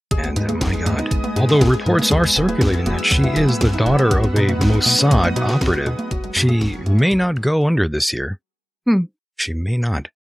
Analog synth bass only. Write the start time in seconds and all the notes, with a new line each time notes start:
0.11 G#1
0.36 G#2
0.61 G#1
0.86 G#2
1.11 G#1
1.36 G#2
1.61 G#1
1.86 G#2
2.11 E2
2.36 E1
2.61 E2
2.86 E1
3.11 E2
3.36 E1
3.61 E2
3.86 E1
4.11 B1
4.36 B2
4.61 B1
4.86 B2
5.11 B1
5.36 B2
5.61 B1
5.86 B2
6.11 F#1
6.36 F#2
6.61 F#1
6.86 F#2
7.11 F#1
7.36 F#2
7.61 F#1
7.86 F#2